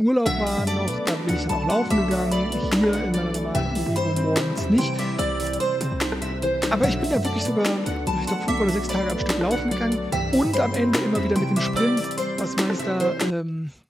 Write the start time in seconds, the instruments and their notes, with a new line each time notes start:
0.26 808-style bass B1, analog polysynth B2 D3 F#3, grand piano D3, analog synth pad B3 F#4 A4 D5, steel-string acoustic guitar E5, synth bell F#5, closed hi-hat
0.47 grand piano F#3, open hi-hat
0.57 808-style bass F#2
0.67 grand piano A3, steel-string acoustic guitar D5, synth bell A5, closed hi-hat
0.87 808-style bass B2, grand piano B3, closed hi-hat
1.08 grand piano D4, finger snap, snare, closed hi-hat
1.28 808-style bass D2, grand piano D3, steel-string acoustic guitar F#5, closed hi-hat
1.49 808-style bass B1, grand piano F#3, steel-string acoustic guitar A5, synth bell B5, closed hi-hat
1.70 grand piano A3, steel-string acoustic guitar F#5, synth bell C6, closed hi-hat
1.90 808-style bass B1, grand piano D3, steel-string acoustic guitar E5, synth bell D6, closed hi-hat
2.11 grand piano F#3, open hi-hat
2.31 grand piano A3, steel-string acoustic guitar D5, synth bell B5, closed hi-hat
2.52 grand piano B3, closed hi-hat
2.63 808-style bass B1
2.72 grand piano D4, finger snap, snare, closed hi-hat
2.84 cross-stick
2.93 grand piano D3, steel-string acoustic guitar F#5, closed hi-hat
3.13 grand piano F#3, steel-string acoustic guitar D5, closed hi-hat
3.34 grand piano A3, closed hi-hat
3.55 808-style bass C2, analog polysynth G2 C3 E3, analog synth pad C3 G3 E4 C5, grand piano C3, steel-string acoustic guitar E5, synth bell G5, closed hi-hat
3.75 grand piano E3, open hi-hat
3.86 808-style bass G2
3.96 grand piano G3, steel-string acoustic guitar C5, synth bell B5, closed hi-hat
4.16 grand piano C4, closed hi-hat
4.37 808-style bass C3, grand piano C5, finger snap, snare, closed hi-hat
4.57 808-style bass E2, grand piano C3, steel-string acoustic guitar E5, closed hi-hat
4.78 808-style bass C3, grand piano E3, steel-string acoustic guitar G5, synth bell C6, closed hi-hat
4.99 grand piano G3, steel-string acoustic guitar E5, synth bell D6, closed hi-hat
5.18 808-style bass C2, grand piano C3, steel-string acoustic guitar D5, synth bell E6, closed hi-hat
5.40 grand piano E3, closed hi-hat, open hi-hat
5.47 closed hi-hat
5.53 closed hi-hat
5.60 grand piano G3, steel-string acoustic guitar C5, synth bell C6, closed hi-hat
5.81 808-style bass C3, grand piano C4, closed hi-hat
5.92 808-style bass C2
6.01 grand piano C5, finger snap, snare, closed hi-hat
6.12 cross-stick
6.21 grand piano C3, steel-string acoustic guitar E5, closed hi-hat
6.42 grand piano E3, steel-string acoustic guitar C5, closed hi-hat
6.63 grand piano G3, finger snap, snare, closed hi-hat
6.83 808-style bass B1, analog polysynth B2 D3 F#3, grand piano D3, analog synth pad B3 F#4 A4 D5, steel-string acoustic guitar E5, synth bell F#5, closed hi-hat
7.04 grand piano F#3, open hi-hat
7.15 808-style bass F#2
7.24 grand piano A3, steel-string acoustic guitar D5, synth bell A5, closed hi-hat
7.45 808-style bass B2, grand piano B3, closed hi-hat
7.66 grand piano D4, finger snap, snare, closed hi-hat
7.86 808-style bass D2, grand piano D3, steel-string acoustic guitar F#5, closed hi-hat
8.07 808-style bass B1, grand piano F#3, steel-string acoustic guitar A5, synth bell B5, closed hi-hat
8.27 grand piano A3, steel-string acoustic guitar F#5, synth bell C6, closed hi-hat
8.48 808-style bass B1, grand piano D3, steel-string acoustic guitar E5, synth bell D6, closed hi-hat
8.69 grand piano F#3, open hi-hat
8.89 grand piano A3, steel-string acoustic guitar D5, synth bell B5, closed hi-hat
9.10 grand piano B3, closed hi-hat
9.20 808-style bass B1
9.30 grand piano D4, finger snap, snare, closed hi-hat
9.41 cross-stick
9.51 grand piano D3, steel-string acoustic guitar F#5, closed hi-hat
9.71 grand piano F#3, steel-string acoustic guitar D5, closed hi-hat
9.92 grand piano A3, closed hi-hat
10.12 808-style bass C2, analog polysynth G2 C3 E3, analog synth pad C3 G3 E4 C5, grand piano C3, steel-string acoustic guitar E5, synth bell G5, closed hi-hat
10.33 grand piano E3, open hi-hat
10.44 808-style bass G2
10.53 grand piano G3, steel-string acoustic guitar C5, synth bell B5, closed hi-hat
10.74 grand piano C4, closed hi-hat
10.94 808-style bass C3, grand piano C5, finger snap, snare, closed hi-hat
11.15 808-style bass E2, grand piano C3, steel-string acoustic guitar E5, closed hi-hat
11.35 808-style bass C3, grand piano E3, steel-string acoustic guitar G5, synth bell C6, closed hi-hat
11.56 grand piano G3, steel-string acoustic guitar E5, synth bell D6, closed hi-hat
11.76 grand piano C3, steel-string acoustic guitar D5, synth bell E6, closed hi-hat
11.97 grand piano E3, closed hi-hat, open hi-hat
12.04 closed hi-hat
12.11 closed hi-hat
12.17 grand piano G3, steel-string acoustic guitar C5, synth bell C6, closed hi-hat
12.38 grand piano C4, closed hi-hat
12.59 grand piano C5, finger snap, snare, closed hi-hat
12.70 cross-stick
12.79 grand piano C3, steel-string acoustic guitar E5, closed hi-hat
13.00 grand piano E3, steel-string acoustic guitar C5, closed hi-hat
13.21 grand piano G3, finger snap, snare, closed hi-hat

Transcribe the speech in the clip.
Urlaub waren noch, da bin ich dann auch laufen gegangen, hier in meiner normalen Umgebung morgens nicht. Aber ich bin da wirklich sogar, ich glaube, fünf oder sechs Tage am Stück laufen gegangen und am Ende immer wieder mit dem Sprint, was Meister ähm,